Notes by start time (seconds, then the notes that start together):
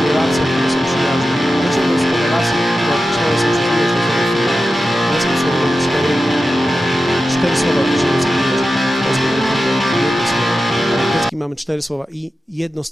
0.05 F2 D3
0.18 F2 C3
0.44 F2 C3
0.57 F2 C3
0.83 F2 C3
0.96 F2 C3
1.21 F2 C3
1.35 F2 D3
1.60 F2 D3
1.74 F2 C3
1.99 F2 C3
2.12 A#2 F3
2.39 A#2 F3
2.52 A#2 F3
2.77 A#2 F3
2.91 A#2 G3
3.17 A#2 G3
3.30 A#2 F3
3.56 A#2 F3
3.70 A#2 F3
3.95 A#2 F3
4.09 A#2 F3
4.34 A#2 F3
4.47 A#2 G3
4.73 A#2 G3
4.85 A#2 F3
5.11 A#2 F3
5.25 F2 C3
5.51 F2 C3
5.64 F2 C3
5.89 F2 C3
6.03 F2 D3
6.29 F2 D3
6.42 F2 C3
6.67 F2 C3
6.81 F2 C3
7.07 F2 C3
7.19 F2 C3
7.46 F2 C3
7.59 F2 D3
7.85 F2 D3
7.98 F2 C3
8.24 F2 C3
8.37 C3 G3
8.63 C3 G3
8.76 C3 G3
9.02 C3 G3
9.15 C3 A3
9.41 C3 A3
9.54 C3 G3
9.80 C3 G3
9.93 A#2 F3
10.19 A#2 F3
10.32 A#2 F3
10.58 A#2 F3
10.71 A#2 G3
10.97 A#2 G3
11.10 A#2 F3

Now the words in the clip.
relacjach, które są przyjaźnią. Inaczej mówiąc, te relacje, które określane są przez miłość, tak zwaną fileo. W greckim słowie mamy cztery, cztery słowa określające miłość. W polskim mamy tylko jedno słowo, ale w greckim mamy cztery słowa i jedno z